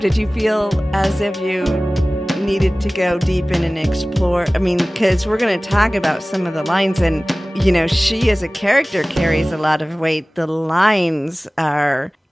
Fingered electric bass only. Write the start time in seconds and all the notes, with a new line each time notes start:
0.10 C#2
0.60 muted fingered electric bass stroke
0.73 D2
1.67 D2
2.48 muted fingered electric bass stroke
2.60 C#2
3.10 muted fingered electric bass stroke
3.23 D2
9.17 D2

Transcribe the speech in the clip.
Did you feel as if you needed to go deep in and explore? I mean, because we're going to talk about some of the lines, and you know, she as a character carries a lot of weight. The lines are